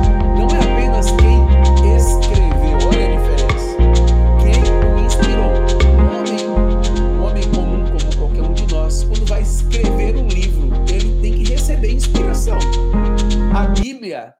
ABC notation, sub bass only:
X:1
M:4/4
L:1/16
Q:"Swing 16ths" 1/4=104
K:Fm
V:1 name="Sub bass" clef=bass
F,,,8 C,,2 C,,4 F,,,2 | F,,,8 z2 B,,,6 | F,,,8 C,,2 z3 F,,,3 | F,,,16- |
F,,,16- | F,,,16 |]